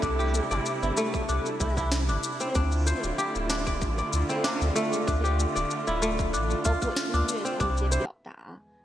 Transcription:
0.00 0.41 C2 loud
0.00 2.51 C3 medium
0.00 2.51 G3 medium
0.00 0.97 A3 loud
0.00 1.04 C4 medium
0.00 2.51 D4 medium
0.00 1.28 D4 medium
0.00 2.51 E4 medium
0.00 kick loud
0.00 shaker soft
0.19 1.60 G4 medium
0.19 shaker soft
0.34 shaker medium
0.51 0.60 G1 medium
0.51 1.62 D5 medium
0.51 shaker soft
0.66 shaker soft
0.82 0.92 G1 medium
0.82 1.60 E4 medium
0.82 shaker soft
0.97 2.97 A3 loud
0.97 shaker medium
1.14 kick loud
1.14 shaker soft
1.29 1.40 C2 loud
1.29 2.08 D4 medium
1.29 shaker soft
1.46 shaker soft
1.60 2.10 C2 medium
1.60 1.77 E4 medium
1.60 kick medium
1.60 shaker medium
1.77 3.34 E4 medium
1.77 kick medium
1.77 shaker soft
1.92 snare medium
1.92 shaker soft
2.09 2.18 G1 loud
2.09 2.55 D4 medium
2.09 shaker soft
2.23 shaker medium
2.40 4.21 C4 medium
2.40 shaker soft
2.55 2.94 D2 loud
2.55 7.57 D3 medium
2.55 7.57 A3 medium
2.55 3.50 D4 medium
2.55 5.06 E4 medium
2.55 7.57 F4 medium
2.55 kick loud
2.55 shaker soft
2.72 shaker soft
2.87 4.05 C5 medium
2.87 shaker medium
3.04 3.13 D1 medium
3.04 shaker soft
3.18 4.59 G4 medium
3.18 shaker soft
3.35 3.83 D1 medium
3.35 shaker soft
3.50 4.44 D4 medium
3.50 snare medium
3.50 shaker medium
3.67 3.98 D5 medium
3.67 kick loud
3.67 shaker soft
3.81 4.02 A1 medium
3.81 kick loud
3.81 shaker soft
3.98 5.09 D5 medium
3.98 shaker soft
4.13 4.24 D2 medium
4.13 shaker medium
4.29 6.09 C4 medium
4.29 shaker soft
4.44 5.07 D4 medium
4.44 snare medium
4.44 shaker soft
4.61 4.71 D2 loud
4.61 shaker soft
4.76 6.02 A3 loud
4.76 shaker medium
4.93 shaker soft
5.07 5.46 D2 loud
5.07 6.33 D4 medium
5.07 8.05 D4 medium
5.07 kick loud
5.07 shaker soft
5.24 6.65 G4 medium
5.24 shaker soft
5.40 shaker medium
5.55 5.66 D1 medium
5.55 6.66 D5 medium
5.55 shaker soft
5.71 shaker soft
5.87 6.36 D1 medium
5.87 6.71 E4 medium
5.87 shaker soft
6.02 8.02 A3 medium
6.02 shaker medium
6.19 kick loud
6.19 shaker soft
6.33 6.55 A1 medium
6.33 7.13 D4 medium
6.33 shaker soft
6.50 shaker soft
6.65 6.76 D2 medium
6.65 6.81 F4 medium
6.65 kick loud
6.65 shaker medium
6.82 8.05 F4 medium
6.82 kick medium
6.82 shaker soft
6.96 snare medium
6.96 shaker soft
7.14 7.23 D2 medium
7.14 7.60 D4 medium
7.14 shaker soft
7.28 shaker medium
7.45 8.05 C4 medium
7.45 shaker soft
7.60 7.99 C2 loud
7.60 8.05 C3 medium
7.60 8.05 G3 medium
7.60 8.05 D4 medium
7.60 8.05 E4 medium
7.60 kick loud
7.60 shaker soft
7.77 shaker soft
7.92 8.05 C5 medium
7.92 shaker medium

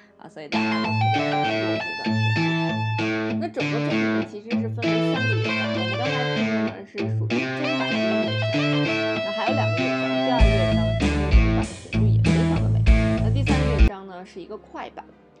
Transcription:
0.54 0.84 A2 medium
0.54 0.72 A5 medium
0.72 0.85 C6 medium
0.85 1.10 A2 medium
0.85 1.00 A5 medium
1.01 1.16 G5 medium
1.15 1.44 D3 medium
1.15 1.32 E5 medium
1.33 1.47 G5 medium
1.45 1.75 A2 medium
1.51 1.78 E5 medium
1.76 muted overdriven electric guitar stroke medium
1.81 2.99 A5 medium
2.06 2.32 A2 medium
2.37 2.68 E3 medium
2.70 2.94 A2 medium
2.99 3.30 A2 medium
3.31 3.56 A2 medium
3.60 3.90 D3 medium
3.91 4.21 A2 medium
4.22 muted overdriven electric guitar stroke medium
4.52 4.78 A2 medium
4.84 5.14 E3 loud
4.88 5.16 A4 medium
5.15 5.40 A2 medium
5.15 5.32 C5 medium
5.32 5.49 A4 medium
5.45 5.74 A2 medium
5.45 5.63 C5 medium
5.64 5.77 D5 medium
5.75 6.01 A2 medium
5.75 5.93 C5 medium
5.94 6.09 D5 medium
6.06 6.37 D3 medium
6.06 6.39 C5 medium
6.37 6.67 A2 medium
6.68 muted overdriven electric guitar stroke medium
7.00 7.25 A2 medium
7.31 7.91 C3 medium
7.65 7.78 E5 medium
7.80 7.94 C5 medium
7.92 8.22 A2 loud
7.92 8.09 E5 medium
8.12 8.25 E5 medium
8.23 8.48 A2 medium
8.28 8.41 C5 medium
8.42 8.56 E5 medium
8.54 8.84 D3 medium
8.59 8.72 E5 medium
8.73 8.86 C5 medium
8.86 9.16 A2 medium
8.86 9.16 E5 medium
9.17 10.98 E5 medium
9.17 muted overdriven electric guitar stroke medium
9.48 9.72 A2 medium
9.78 10.39 C3 medium
10.39 10.68 A1 medium
10.39 10.70 A2 medium
10.39 kick medium
10.39 open hi-hat soft
10.70 10.99 A1 medium
10.70 10.96 A2 medium
11.01 11.30 D2 medium
11.01 11.31 D3 medium
11.01 snare medium
11.01 open hi-hat soft
11.32 11.61 A1 medium
11.32 11.61 A2 medium
11.32 kick loud
11.62 muted overdriven electric guitar stroke medium
11.62 open hi-hat soft
11.93 12.22 A1 medium
11.93 12.19 A2 medium
12.24 12.53 E2 medium
12.24 12.55 E3 medium
12.24 snare loud
12.24 open hi-hat soft
12.56 12.85 A1 medium
12.56 12.81 A2 medium
12.87 13.15 A1 medium
12.87 13.17 A2 medium
12.87 kick medium
12.87 open hi-hat soft
13.18 13.46 A1 medium
13.18 13.42 A2 medium
13.48 13.77 D2 medium
13.48 13.78 D3 medium
13.48 snare medium
13.48 open hi-hat soft
13.79 13.88 A1 medium
13.79 13.88 A2 loud
13.79 kick medium

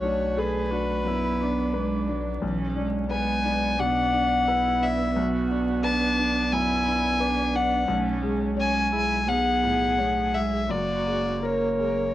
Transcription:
0.00 1.02 B1 medium
0.00 2.39 B1 medium
0.00 1.09 A3 medium
0.00 0.40 F#4 medium
0.00 0.40 C#5 medium
0.04 0.59 D4 medium
0.37 0.72 G#4 medium
0.37 0.92 A4 medium
0.37 2.09 B4 medium
0.71 1.27 D4 medium
0.71 1.08 F#4 medium
1.05 1.60 F#2 medium
1.05 1.76 B3 medium
1.05 1.43 E4 medium
1.40 1.95 D4 medium
1.40 2.44 D4 medium
1.73 2.10 G#3 medium
1.73 2.28 B4 medium
2.08 2.42 F#3 medium
2.08 2.42 D4 medium
2.42 3.75 B1 medium
2.42 7.85 B1 medium
2.42 2.75 E3 medium
2.42 3.10 C#4 medium
2.76 3.10 G#3 medium
2.76 3.31 D4 medium
3.10 3.80 G#3 medium
3.10 3.80 B3 medium
3.10 3.65 B4 medium
3.10 3.81 G#5 loud
3.45 4.00 D4 medium
3.78 4.34 B2 medium
3.78 7.88 B3 medium
3.78 4.49 D4 medium
3.78 4.84 F#5 loud
4.13 4.68 D4 medium
4.47 5.14 E4 medium
4.47 5.03 B4 medium
4.82 5.16 D4 medium
4.82 5.16 E5 loud
5.15 6.48 B1 medium
5.15 5.85 F#4 medium
5.51 6.05 D4 medium
5.83 6.54 D4 medium
5.83 6.38 B4 medium
5.83 6.53 A5 loud
6.18 6.73 D4 medium
6.52 7.07 F#2 medium
6.52 7.22 E4 medium
6.52 7.57 G#5 loud
6.86 7.41 D4 medium
7.20 7.87 D4 medium
7.20 7.75 B4 medium
7.55 7.89 D4 medium
7.55 7.89 F#5 loud
7.87 9.24 B1 medium
7.87 10.72 B1 medium
7.87 8.23 A3 medium
7.87 8.56 C#4 medium
8.22 8.78 G#3 medium
8.22 9.29 G#3 medium
8.56 8.94 C#4 loud
8.56 9.13 C#5 medium
8.56 9.30 G#5 loud
8.91 9.48 G#3 medium
8.91 9.26 E4 medium
9.27 10.66 B1 medium
9.27 10.00 B3 medium
9.27 10.67 G#4 medium
9.27 10.36 F#5 loud
9.63 10.20 A2 medium
9.98 10.36 A3 medium
9.98 10.56 C#5 medium
10.34 10.71 G#3 medium
10.34 10.72 G#3 medium
10.34 10.72 E5 loud
10.69 12.14 F#1 medium
10.69 12.12 F#2 medium
10.69 12.14 A#3 medium
10.69 11.35 F#4 medium
10.69 11.46 D5 loud
11.07 11.66 G#3 medium
11.43 12.01 A#4 medium
11.43 12.14 A#4 medium
11.43 12.14 C#5 medium
11.79 12.14 G#3 medium

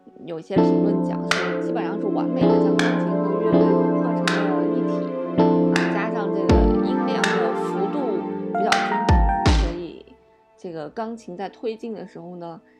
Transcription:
0.56 1.80 F3 medium
0.56 6.46 F3 medium
0.56 1.80 C4 medium
0.56 6.45 D4 medium
0.56 1.80 D4 medium
0.56 6.46 E4 medium
0.56 1.81 E4 medium
0.56 1.81 A4 medium
0.56 6.45 C5 medium
1.31 finger snap loud
2.41 3.35 F3 medium
2.41 3.35 C4 medium
2.41 3.35 D4 medium
2.41 3.36 E4 medium
2.41 2.50 G#4 medium
2.50 3.39 A4 medium
2.79 finger snap loud
3.52 4.76 F3 medium
3.52 4.76 C4 medium
3.52 4.77 D4 medium
3.52 4.77 E4 medium
3.52 3.61 G#4 medium
3.61 4.80 A4 medium
4.28 finger snap loud
5.38 6.31 F3 medium
5.38 6.32 C4 medium
5.38 6.32 D4 medium
5.38 6.32 E4 medium
5.38 6.32 A4 medium
5.76 finger snap loud
6.49 9.43 F3 medium
6.49 7.73 G3 medium
6.49 7.73 A#3 medium
6.49 9.43 A#3 medium
6.49 7.73 D4 medium
6.49 7.73 F4 medium
6.49 9.43 G4 medium
6.49 9.43 A4 medium
6.49 7.73 A4 medium
6.49 kick loud
7.24 finger snap medium
8.55 8.71 F5 medium
8.72 8.91 G5 medium
8.72 finger snap loud
8.92 9.08 A#5 medium
9.09 9.28 A5 medium
9.09 kick medium
9.29 9.64 G5 medium
9.46 kick medium
9.46 snare medium

